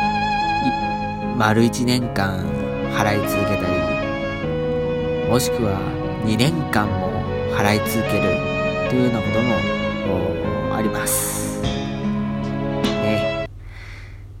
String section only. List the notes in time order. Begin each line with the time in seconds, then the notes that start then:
2.02 C#4 E4 G#4
4.43 B3 D#4 F#4
6.85 A3 C#4
9.25 G#3 E4
10.43 C4 D#4
11.64 G#3 C#4 E4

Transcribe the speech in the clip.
丸1年間払い続けたり、もしくは2年間も払い続ける というようなこともあります。ね。